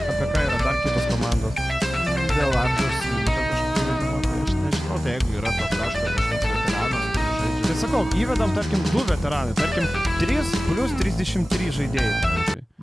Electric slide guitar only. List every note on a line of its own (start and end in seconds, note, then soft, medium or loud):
0.00 0.05 E5 loud
0.05 0.33 D5 loud
0.37 0.49 B4 medium
0.50 0.61 A4 medium
0.60 1.07 D5 medium
1.58 1.69 G5 medium
1.70 1.81 E5 medium
1.82 1.94 C5 medium
1.93 2.05 E5 medium
2.07 2.17 D5 medium
2.17 2.30 C5 medium
2.30 2.42 A4 medium
2.40 2.51 C5 medium
2.52 2.65 B4 medium
2.65 2.78 A4 medium
2.76 2.89 E4 medium
2.89 3.01 A4 medium
3.02 3.26 G4 medium
3.27 4.68 D#4 loud
5.46 5.57 G5 loud
5.59 5.70 E5 medium
5.72 5.82 B4 medium
5.83 5.94 E5 medium
5.95 6.06 D5 medium
6.07 6.18 B4 medium
6.18 6.30 A4 medium
6.32 6.42 D5 medium
6.44 6.55 A4 medium
6.56 6.67 A4 medium
6.69 6.79 E4 medium
6.81 6.91 A4 medium
6.93 7.15 G4 medium
7.17 8.57 D#4 loud
9.60 9.70 E5 medium
9.72 9.84 D5 medium
9.84 9.94 B4 medium
9.94 10.05 G4 medium
10.06 11.00 E4 loud
11.98 12.22 G5 loud
12.24 12.35 E5 loud
12.37 12.54 A4 medium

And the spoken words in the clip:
apie ką yra dar kitos komandos. Mm, dėl amžiaus limito kažkokio įvedimo, tai aš nežinau, tai jeigu yra to krašto kažkoks veteranas, kuris žaidžia. Tai sakau, komandą, įvedam, tai tarkim, du veteranai, tarkim, 3 plus 33 žaidėjai, pavyzdžiui.